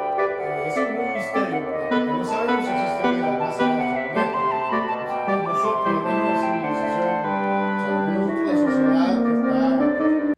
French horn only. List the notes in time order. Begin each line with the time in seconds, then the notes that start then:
0.18 G4
0.76 C4
1.35 C4
1.91 B3
2.48 B3
3.04 B3
3.60 B3
4.15 A3
4.72 A3
5.27 G3
5.85 G3
6.05 A3
6.63 A3
7.24 G3
7.86 G3
8.27 E4
8.47 D4
8.66 C4
9.04 A#3
9.41 C4
9.80 D4
9.99 D#4
10.19 D4